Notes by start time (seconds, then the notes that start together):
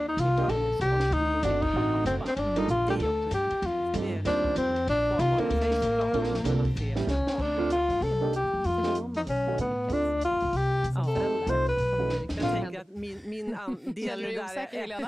Already playing: D#2
0.08 D#4
0.17 C2 F4, hi-hat pedal, ride
0.37 A#3 D4 D#4 F4 G4, ride
0.48 A#1 A4, ride
0.80 C2 G4, hi-hat pedal, ride
1.00 snare
1.11 D2 D#4, ride
1.43 G1 A3 C4 D4 D#4 F#4, hi-hat pedal, ride
1.62 D#4, kick, crash
1.74 A1 D3 A3 C4 D#4 F#4
2.05 F#1 C4, hi-hat pedal, ride
2.25 C4, muted upright bass stroke, snare
2.36 G1 C#4 D4, ride
2.56 G3 A#3 D4 D#4 F4 A4, ride
2.68 A#1 F4, hi-hat pedal
2.88 G3 A#3 D4 F4 G4 A4, ride
2.99 D2 A4, ride
3.31 G2 G4, hi-hat pedal, ride
3.51 muted upright bass stroke, ride
3.62 F2 F4, ride
3.94 G2 G3 C4 D#4 F4 A4, hi-hat pedal, ride
4.25 D#2 D#3 G3 C4 D4 F4 C5, snare, ride
4.44 kick
4.56 F2 C4, hi-hat pedal, ride
4.76 ride
4.88 A#1 D4, ride
5.19 C2 F4, hi-hat pedal, ride
5.38 A#3 C4 D4 F4 A4, muted upright bass stroke, ride
5.50 D2, ride
5.61 snare
5.71 snare
5.82 A1, hi-hat pedal, ride
6.01 ride
6.13 A#1 A#3 C4 D4 F4 A4, ride
6.24 snare
6.34 snare
6.44 C2 A#3 C4 D4 F4 A4, hi-hat pedal, ride
6.64 kick, ride
6.76 A1, ride
6.95 G3 B3 C#4 E4 G4, snare
7.07 C#2 C#4, snare, hi-hat pedal
7.26 muted upright bass stroke, snare
7.38 D2 D4, kick, crash
7.58 A3 C4 D4 F4
7.70 F4, closed hi-hat
7.89 G2, open hi-hat
8.01 C2 A4, open hi-hat
8.21 A#3 D4 D#4 G4
8.33 G4, closed hi-hat
8.44 D#2
8.54 F#2
8.64 F2 F4, open hi-hat
8.84 A3 C4 D#4 G4, snare
8.95 closed hi-hat
9.14 D#4, open hi-hat
9.27 B1 C#4, open hi-hat
9.47 A3 C#4 D#4 F#4
9.58 A2 B3, closed hi-hat
9.89 D2 A3 C4 D4 F4, open hi-hat
10.22 F4, closed hi-hat
10.31 F2
10.41 C#2, open hi-hat
10.53 C2, open hi-hat
10.57 G4
10.84 C3, closed hi-hat
11.04 A4, open hi-hat
11.15 F2 A3 C4 D#4 G4, open hi-hat
11.47 C2 A3 C4 D#4 F4 C5, closed hi-hat
11.67 B4, open hi-hat
11.77 B1, open hi-hat
11.98 A3 C#4 D#4 F#4
12.09 snare
12.20 D#2
12.29 F2, snare
12.41 A#1 A3 C4 D4 F4, snare